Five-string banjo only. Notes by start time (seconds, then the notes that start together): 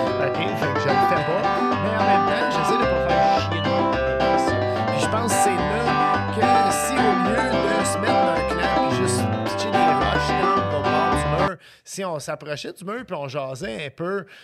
Already playing: G3 E4 G4
0.07 G4
0.21 G4
0.34 G3
0.48 G4
0.62 B4
0.75 A4
0.88 G4
1.03 B3
1.17 G4
1.30 G3
1.44 B3
1.58 D4
1.71 G3
1.86 B3
1.99 G4
2.13 D4
2.27 B3
2.41 B4
2.55 G3
2.68 G4
2.82 C5
2.96 C4
3.09 G4
3.24 E4
3.37 E5
3.52 D5
3.65 C5
3.79 E4
3.92 G4
4.06 C4
4.20 G4
4.34 E4
4.47 D5
4.62 G4
4.76 G3
4.88 C5
5.03 B4
5.17 B3
5.30 G4
5.45 B3
5.59 D4
5.73 G3
5.86 B3
6.00 D4
6.14 B4
6.28 B3
6.41 D4
6.55 A4
6.70 G4
6.84 D4
6.96 B4
7.12 B3
7.25 G3
7.38 A4
7.53 E4
7.67 G3
7.79 G4
7.94 E4
8.07 C5
8.23 C4
8.37 C5
8.50 A4
8.63 G4
8.76 E4
8.91 G4
9.05 G3
9.18 E3
9.32 C4
9.46 G3
9.60 D4
9.73 B3
9.88 E5
10.01 D5
10.15 B4
10.29 G4
10.43 D4
10.57 B3
10.71 D4
10.84 G3
10.98 B3
11.12 D4
11.25 G3
11.40 D4